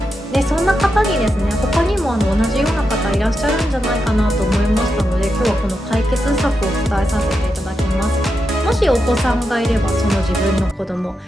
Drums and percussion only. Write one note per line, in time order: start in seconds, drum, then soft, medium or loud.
0.11 open hi-hat loud
0.11 ride medium
0.35 kick loud
0.35 closed hi-hat medium
0.46 closed hi-hat soft
0.58 open hi-hat loud
0.58 ride medium
0.70 closed hi-hat soft
0.81 kick loud
0.81 clap loud
0.81 closed hi-hat medium
0.93 closed hi-hat soft
1.04 open hi-hat loud
1.04 ride medium
1.16 closed hi-hat soft
1.28 kick loud
1.28 closed hi-hat medium
1.39 closed hi-hat soft
1.51 open hi-hat loud
1.51 ride medium
1.62 closed hi-hat soft
1.74 kick loud
1.74 clap loud
1.74 closed hi-hat medium
1.86 closed hi-hat soft
1.97 open hi-hat loud
1.97 ride medium
2.21 kick loud
2.21 closed hi-hat medium
2.32 closed hi-hat soft
2.44 open hi-hat loud
2.44 ride medium
2.56 closed hi-hat soft
2.67 kick loud
2.67 clap loud
2.67 closed hi-hat medium
2.79 closed hi-hat soft
2.90 open hi-hat medium
2.90 ride medium
3.02 closed hi-hat soft
3.14 kick loud
3.14 closed hi-hat medium
3.25 closed hi-hat soft
3.37 open hi-hat loud
3.37 ride medium
3.48 clap soft
3.48 closed hi-hat soft
3.60 kick loud
3.60 clap loud
3.60 closed hi-hat medium
3.72 closed hi-hat soft
3.84 open hi-hat medium
3.84 ride medium
3.95 closed hi-hat soft
4.07 kick loud
4.07 closed hi-hat medium
4.18 closed hi-hat soft
4.30 open hi-hat loud
4.30 ride medium
4.42 closed hi-hat soft
4.53 kick loud
4.53 clap loud
4.53 closed hi-hat medium
4.65 closed hi-hat soft
4.77 open hi-hat loud
4.77 ride medium
4.88 closed hi-hat soft
5.00 kick loud
5.00 closed hi-hat medium
5.12 closed hi-hat soft
5.23 open hi-hat loud
5.23 ride medium
5.35 closed hi-hat soft
5.46 kick loud
5.46 clap loud
5.46 closed hi-hat medium
5.58 closed hi-hat soft
5.70 open hi-hat loud
5.70 ride medium
5.93 kick loud
5.93 closed hi-hat medium
6.05 closed hi-hat soft
6.16 open hi-hat loud
6.16 ride medium
6.28 closed hi-hat soft
6.39 kick loud
6.39 clap loud
6.39 closed hi-hat medium
6.51 closed hi-hat soft
6.63 open hi-hat medium
6.63 ride medium
6.74 closed hi-hat soft
6.86 kick loud
6.86 closed hi-hat loud
6.98 closed hi-hat soft
7.09 open hi-hat loud
7.09 ride medium
7.21 clap soft
7.21 closed hi-hat soft
7.32 kick loud
7.32 clap loud
7.32 closed hi-hat medium
7.44 closed hi-hat soft
7.56 open hi-hat medium
7.56 ride medium
7.79 kick loud
7.79 closed hi-hat loud
7.91 closed hi-hat soft
8.02 open hi-hat loud
8.02 ride medium
8.14 closed hi-hat soft
8.25 kick loud
8.25 clap loud
8.25 closed hi-hat loud
8.37 closed hi-hat soft
8.49 open hi-hat medium
8.49 ride medium
8.60 closed hi-hat soft
8.72 kick loud
8.72 closed hi-hat medium
8.84 closed hi-hat soft
8.95 open hi-hat loud
8.95 ride medium
9.07 closed hi-hat soft
9.18 kick loud
9.18 clap loud
9.18 closed hi-hat loud
9.30 closed hi-hat soft
9.42 open hi-hat medium
9.42 ride medium
9.65 kick loud
9.65 closed hi-hat medium
9.77 closed hi-hat soft
9.88 open hi-hat loud
9.88 ride medium
10.00 closed hi-hat soft
10.11 kick loud
10.11 clap loud
10.11 closed hi-hat loud
10.23 closed hi-hat soft
10.35 open hi-hat medium
10.35 ride medium
10.46 closed hi-hat soft
10.58 kick loud
10.58 closed hi-hat medium